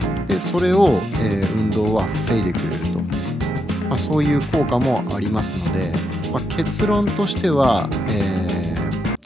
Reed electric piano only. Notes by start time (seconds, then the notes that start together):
0.02 F3 A#3 D#4 G#4
0.44 F3 A#3 D#4 G#4
1.12 F3 A#3 D#4 G#4
1.70 F3 A#3 D#4 G#4
2.27 F3 A#3 D#4 G#4
2.70 F3 A#3 D#4 G#4
3.40 F3 A#3 D#4 G#4
3.96 F3 A#3 D#4 G#4
4.54 F3 A#3 D#4 G#4
4.95 F3 A#3 D#4 G#4
5.65 F3 A#3 D#4 G#4
6.22 F3 A#3 D#4 G#4
6.79 F3 A#3 D#4 G#4
7.21 F3 A#3 D#4 G#4
7.89 F3 A#3 D#4 G#4
8.46 F3 A#3 D#4 G#4
9.04 A#3 C#4 F4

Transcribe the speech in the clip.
でそれを、えー、運動は防いでくれると、まあ、そういう効果もありますので、まあ、結論としては、えー、